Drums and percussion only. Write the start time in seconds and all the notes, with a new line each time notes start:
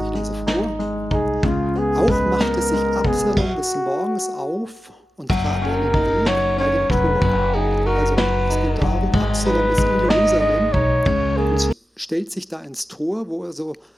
0.15 closed hi-hat
0.47 snare, closed hi-hat
0.80 closed hi-hat
1.10 kick, closed hi-hat
1.43 kick, closed hi-hat
1.75 closed hi-hat
2.08 kick, closed hi-hat
2.40 snare, closed hi-hat
2.73 closed hi-hat
3.04 kick, closed hi-hat
3.37 kick, crash
5.30 kick, crash
5.62 ride
5.94 kick, ride
6.26 snare, ride
6.58 ride
6.90 kick, ride
7.22 kick, ride
7.53 ride
7.86 ride
8.17 snare, ride
8.50 ride
8.81 kick, ride
9.13 kick, ride
9.45 ride
9.78 kick, ride
10.10 snare, ride
10.42 ride
10.73 kick, ride
11.06 kick, ride
11.37 ride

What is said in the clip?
Ich lese vor. Auch machte sich Absalom des Morgens auf und trat an den Weg bei dem Tor. Also es geht darum, Absalom ist in Jerusalem und stellt sich da ins Tor, wo also